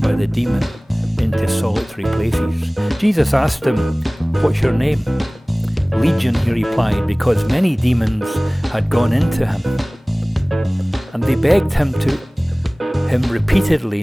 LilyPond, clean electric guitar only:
\new Staff \with { instrumentName = "Clean electric guitar" } { \time 4/4 \key e \major \tempo 4 = 105 <c' e' b'>16 r8 <c' e' b'>16 r4 r16 <e' a' cis''>16 <e' a' cis''>16 r8. <e' a' cis''>16 r16 | <dis' gis' b'>16 r8 <dis' gis' b'>16 r4 r16 <dis' gis' b'>16 <dis' gis' b'>16 r8. <dis' gis' b'>16 r16 | <c' e' b'>16 r8 <c' e' b'>16 r4 r16 <e' a' cis''>16 <e' a' cis''>16 r8. <e' a' cis''>16 r16 | <dis' gis' b'>16 r8 <dis' gis' b'>16 r4 r16 <dis' gis' b'>16 <dis' gis' b'>16 r8. <dis' gis' b'>16 r16 |
<c' e' b'>16 r8 <c' e' b'>16 r4 r16 <e' a' cis''>16 r4 <e' a' cis''>16 r16 | <dis' gis' b'>16 r8 <dis' gis' b'>16 r4 r16 <dis' gis' b'>16 <dis' gis' b'>16 r8. <dis' gis' b'>16 r16 | }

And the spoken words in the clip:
by the demon into solitary places. Jesus asked him, What's your name? Legion, he replied, because many demons had gone into him. And they begged him to him repeatedly